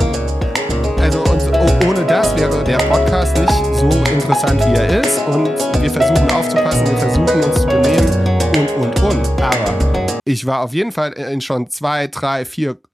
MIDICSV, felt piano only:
0, 0, Header, 1, 2, 480
1, 0, Start_track
1, 0, Tempo, 560748
1, 1073, Time_signature, 4, 2, 24, 8
1, 8731, End_track
2, 0, Start_track
2, 0, Title_t, "Felt piano"
2, 0, Program_c, 0, 0
2, 1305, Note_on_c, 0, 76, 74
2, 1755, Note_off_c, 0, 76, 0
2, 1780, Note_on_c, 0, 76, 82
2, 1905, Note_on_c, 0, 75, 77
2, 1910, Note_off_c, 0, 76, 0
2, 2364, Note_off_c, 0, 75, 0
2, 2377, Note_on_c, 0, 75, 74
2, 2490, Note_on_c, 0, 76, 91
2, 2509, Note_off_c, 0, 75, 0
2, 2977, Note_on_c, 0, 80, 91
2, 2996, Note_off_c, 0, 76, 0
2, 3431, Note_off_c, 0, 80, 0
2, 3698, Note_on_c, 0, 80, 104
2, 3941, Note_on_c, 0, 76, 90
2, 3953, Note_off_c, 0, 80, 0
2, 4633, Note_off_c, 0, 76, 0
2, 5137, Note_on_c, 0, 76, 106
2, 5591, Note_off_c, 0, 76, 0
2, 5615, Note_on_c, 0, 75, 110
2, 6224, Note_on_c, 0, 71, 78
2, 6242, Note_off_c, 0, 75, 0
2, 6563, Note_off_c, 0, 71, 0
2, 6572, Note_on_c, 0, 73, 83
2, 8228, Note_off_c, 0, 73, 0
2, 8731, End_track
0, 0, End_of_file